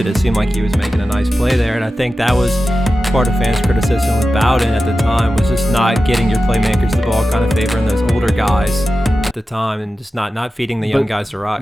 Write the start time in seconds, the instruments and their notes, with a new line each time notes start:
Already playing: clean electric guitar F#3 A3
0.15 808-style bass F#1, clean electric guitar F#3, kick, closed hi-hat
0.35 clean electric guitar G#4, closed hi-hat
0.45 808-style bass F1
0.54 clean electric guitar F#3, closed hi-hat
0.59 808-style bass F#1
0.73 808-style bass B1, clean electric guitar B3, kick, closed hi-hat
0.84 cross-stick, clap
0.93 808-style bass B1, clean electric guitar B3, kick
1.12 clean electric guitar B3, closed hi-hat
1.31 clean electric guitar D4, open hi-hat
1.51 kick, snare
2.28 808-style bass F#1, analog synth pad F#3 A3 C#4 G#4, clean electric guitar F#3, soft synth lead C#5, kick, closed hi-hat, crash
2.48 clean electric guitar F#3, open hi-hat
2.67 clean electric guitar F#3, soft synth lead F5, closed hi-hat
2.86 808-style bass F#1, clean electric guitar A3, soft synth lead F#5, kick, closed hi-hat
3.06 clean electric guitar F#3, clap, closed hi-hat
3.25 clean electric guitar F#3, closed hi-hat
3.44 clean electric guitar G#4, closed hi-hat
3.55 clap
3.64 808-style bass F#1, clean electric guitar F#3, kick, closed hi-hat
3.83 808-style bass C#2, analog synth pad F3 G#3 G#4, clean electric guitar C#4, soft synth lead F5, kick, closed hi-hat
4.03 clean electric guitar C#4, open hi-hat
4.22 clean electric guitar C#4, soft synth lead C#5, closed hi-hat
4.41 808-style bass C#2, clean electric guitar F4, soft synth lead F#5, kick, closed hi-hat
4.60 clean electric guitar C#4, soft synth lead F5, clap, closed hi-hat
4.80 808-style bass F2, clean electric guitar C#4, closed hi-hat
4.99 808-style bass C#2, clean electric guitar C#5, kick, closed hi-hat
5.18 808-style bass C#2, clean electric guitar C#4, kick, closed hi-hat
5.38 808-style bass F#1, clean electric guitar F#3, analog synth pad F#3 A3, soft synth lead C#5, kick, closed hi-hat
5.57 clean electric guitar F#3, open hi-hat
5.77 clean electric guitar F#3, soft synth lead F5, closed hi-hat
5.96 808-style bass F#1, clean electric guitar A3, soft synth lead F#5, kick, closed hi-hat
6.15 clean electric guitar F#3, clap, closed hi-hat
6.35 clean electric guitar F#3, closed hi-hat
6.54 clean electric guitar G#4, closed hi-hat
6.64 clap
6.73 808-style bass F#1, clean electric guitar F#3, kick, closed hi-hat
6.93 808-style bass B1, clean electric guitar B3, analog synth pad B3 D4 A4, soft synth lead D5, kick, closed hi-hat
7.03 cross-stick
7.12 clean electric guitar B3, open hi-hat
7.31 clean electric guitar B3, soft synth lead B4, closed hi-hat
7.51 808-style bass B1, clean electric guitar D4, soft synth lead C#5, kick, closed hi-hat
7.56 closed hi-hat
7.61 closed hi-hat
7.66 closed hi-hat
7.70 clean electric guitar B3, clap, closed hi-hat
7.89 clean electric guitar B3, soft synth lead B4, closed hi-hat
8.09 808-style bass B1, clean electric guitar B4, kick, closed hi-hat
8.28 808-style bass B1, clean electric guitar B3, kick, closed hi-hat
8.48 808-style bass F#1, clean electric guitar F#3, analog synth pad A3 C#4 G#4, soft synth lead C#5, kick, closed hi-hat
8.67 clean electric guitar F#3, open hi-hat
8.86 clean electric guitar F#3, soft synth lead F5, closed hi-hat
9.06 808-style bass F#1, clean electric guitar A3, soft synth lead F#5, kick, closed hi-hat
9.25 clean electric guitar F#3, clap, closed hi-hat